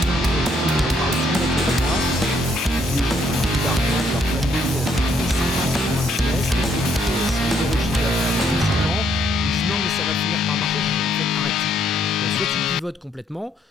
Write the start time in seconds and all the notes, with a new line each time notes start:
0.01 F1 F2 C3 F3, kick, ride
0.24 F1 F2 C3 F3, kick, ride
0.46 D#2 F2 C3 F3, snare, ride
0.68 F2 C3 F3, ride
0.79 kick
0.90 F1 F2 C3 F3, kick, ride
1.12 D#2 F2 C3 F3, ride
1.34 F1 F2 C3 F3, snare, ride
1.56 F2 C3 F3, snare
1.68 snare
1.78 F1 F2 C3 F3, kick, crash
2.00 open hi-hat
2.12 F1 F2 C3, snare
2.21 C2 C3 G3, snare, open hi-hat
2.33 F1 F2 C3
2.44 open hi-hat
2.66 D#2 D#3 A#3, kick, open hi-hat
2.78 F1 F2 C3
2.88 open hi-hat
2.99 A#1 A#2 F3, kick
3.10 F1 F2 C3, snare, open hi-hat
3.22 F1 F2 C3
3.33 F1 F2 C3, open hi-hat
3.44 G#1 G#2 D#3 G#3, kick, snare
3.55 kick, open hi-hat
3.77 A#1 A#2 F3 A#3, kick, open hi-hat
3.89 snare
3.99 snare, open hi-hat
4.10 F1 F2 C3
4.21 F1 F2 C3, kick
4.32 F1 F2 C3
4.43 F1 F2 C3, kick, open hi-hat
4.53 G#1 G#2 D#3
4.64 F1 F2 C3, open hi-hat
4.87 F1 F2 C3, snare
4.98 F1 F2 C3, kick
5.08 F1 F2 C3, open hi-hat
5.19 F1 F2 C3
5.29 F1 F2 C3 F3, kick, open hi-hat
5.53 open hi-hat
5.63 F1 F2 C3
5.74 C2 C3 G3, snare
5.86 F1 F2 C3
5.96 open hi-hat
6.19 D#2 D#3 A#3, kick
6.30 F1 F2 C3
6.41 open hi-hat
6.52 A#1 A#2 F3, kick
6.63 F1 F2 C3, snare, open hi-hat
6.74 F1 F2 C3
6.85 F1 F2 C3, open hi-hat
6.96 G#1 G#2 D#3 G#3, kick, snare
7.07 kick, open hi-hat
7.29 A#1 A#2 F3 A#3, kick
7.51 snare, open hi-hat
7.62 F1 F2 C3
7.73 F1 F2 C3, kick, open hi-hat
7.83 F1 F2 C3
7.95 A#1 A#2 F3 A#3, kick, open hi-hat
8.17 open hi-hat
8.39 F1 F2 C3 F3, snare
8.51 high tom
8.60 G#1 G#2 D#3 G#3, mid tom
8.72 floor tom
8.82 G#2 D#3 G#3
9.72 G#2 D#3 G#3
10.61 G#2 D#3 G#3
11.48 G#2 D#3 G#3
12.36 C#3 G#3 C#4